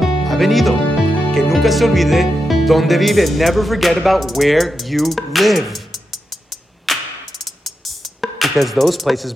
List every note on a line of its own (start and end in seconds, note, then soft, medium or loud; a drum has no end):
0.02 0.42 D2 loud
0.02 0.39 D3 medium
0.02 3.05 F#4 medium
0.02 0.29 F#4 loud
0.02 3.05 A4 medium
0.02 3.05 D5 medium
0.02 3.05 A5 medium
0.21 1.17 F#3 medium
0.31 0.39 D4 medium
0.40 0.77 D3 medium
0.40 0.58 D3 loud
0.40 0.56 D4 medium
0.59 0.80 D2 loud
0.59 1.55 A3 medium
0.59 0.75 F#4 medium
0.78 1.16 D3 medium
0.78 0.89 F#3 loud
0.78 0.94 D4 medium
0.88 0.97 D2 loud
0.97 1.52 F#2 loud
0.97 1.93 D4 medium
0.97 1.13 E4 medium
1.17 1.54 D3 medium
1.17 1.52 F#4 medium
1.36 2.31 D5 medium
1.55 1.91 D2 loud
1.55 1.92 D3 medium
1.55 1.71 D4 loud
1.74 2.69 F#3 medium
1.74 2.10 D4 medium
1.93 2.11 D2 loud
1.93 2.30 D3 medium
2.12 2.49 D2 loud
2.12 3.08 A3 medium
2.12 2.28 F#4 medium
2.31 2.68 D3 medium
2.50 2.80 D2 loud
2.50 3.07 D4 medium
2.50 2.86 E4 medium
2.69 3.08 D3 medium
2.79 3.06 D3 loud
2.89 3.04 D4 medium
2.89 3.08 D5 medium
3.08 closed hi-hat medium
3.08 crash loud
3.08 impact medium
3.26 closed hi-hat medium
3.46 closed hi-hat medium
3.84 clap loud
3.84 closed hi-hat medium
4.22 closed hi-hat soft
4.29 closed hi-hat medium
4.35 closed hi-hat medium
4.41 closed hi-hat medium
4.60 closed hi-hat medium
4.79 closed hi-hat medium
4.99 closed hi-hat medium
5.05 closed hi-hat medium
5.11 closed hi-hat medium
5.18 cross-stick medium
5.37 clap loud
5.37 closed hi-hat medium
5.56 closed hi-hat medium
5.75 closed hi-hat medium
5.94 closed hi-hat medium
6.13 closed hi-hat medium
6.32 closed hi-hat medium
6.52 closed hi-hat medium
6.90 clap loud
6.90 closed hi-hat medium
7.28 closed hi-hat soft
7.34 closed hi-hat medium
7.41 closed hi-hat medium
7.47 closed hi-hat medium
7.66 closed hi-hat medium
7.85 open hi-hat medium
8.05 closed hi-hat medium
8.23 cross-stick medium
8.43 clap loud
8.43 closed hi-hat medium
8.62 closed hi-hat medium
8.81 closed hi-hat medium
8.87 closed hi-hat medium
8.94 closed hi-hat medium
9.00 closed hi-hat medium
9.10 cross-stick loud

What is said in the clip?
ha venido, que nunca se olvide dónde vive. Never forget about where you live. Because those places